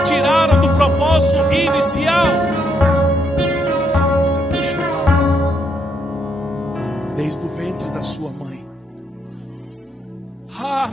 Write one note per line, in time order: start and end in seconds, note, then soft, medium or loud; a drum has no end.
0.00 5.06 C#2 medium
0.00 5.05 G#2 medium
0.00 0.24 F4 loud
0.08 0.35 C#5 soft
0.23 0.50 C#4 medium
0.23 tabla na medium
0.37 0.64 C#5 soft
0.51 1.34 C4 medium
0.51 tabla na loud
0.51 tabla ge loud
0.65 0.78 C#5 soft
0.79 0.93 C#5 soft
0.79 tabla te medium
0.94 1.06 C#5 soft
1.08 1.21 C#5 soft
1.08 tabla tin medium
1.08 tabla ge medium
1.22 1.35 C#5 soft
1.37 1.64 C#5 soft
1.37 tabla na medium
1.52 tabla ke medium
1.66 1.78 C#5 soft
1.66 tabla na medium
1.80 1.93 C#5 soft
1.94 2.07 C#5 soft
1.94 tabla ke medium
2.09 2.36 C#5 soft
2.24 2.46 F4 loud
2.24 tabla ke medium
2.47 2.52 F4 medium
2.52 2.80 D#4 medium
2.52 tabla te medium
2.66 2.93 C#5 soft
2.81 3.07 C#4 medium
2.81 tabla na loud
2.81 tabla ge loud
2.95 3.08 C#5 soft
3.09 3.23 C#5 soft
3.24 3.50 C#5 soft
3.38 3.67 F4 loud
3.38 tabla ke medium
3.53 3.79 C#5 soft
3.67 3.95 D#4 loud
3.67 tabla te medium
3.81 4.07 C#5 soft
3.94 4.21 C#4 medium
3.94 tabla na loud
3.94 tabla ge loud
4.08 4.22 C#5 soft
4.23 4.36 C#5 soft
4.37 4.63 C#5 soft
4.51 4.78 F4 loud
4.51 tabla ke medium
4.66 4.91 C#5 soft
4.79 5.08 D#4 loud
4.79 tabla te medium
4.93 5.19 C#5 soft
5.07 8.11 C#2 medium
5.07 8.11 G#2 medium
5.07 8.41 C#4 medium
5.07 tabla na loud
5.07 tabla ge loud